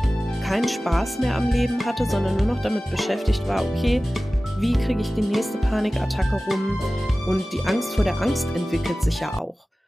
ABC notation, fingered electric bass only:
X:1
M:4/4
L:1/16
Q:"Swing 16ths" 1/4=102
K:Am
V:1 name="Fingered electric bass" clef=bass
A,,,4 z4 C,,2 C,, z2 A,,, G,,,2 | G,,,2 z F,,, z2 G,,,2 E,,, E,, D,, B,,, G,,, z G,,, A,,, | z8 C,,2 C,, z2 A,,, G,,,2 | G,,,2 z F,,, z2 G,,,2 E,,,2 z G,,, z A,,, z ^G,,, |]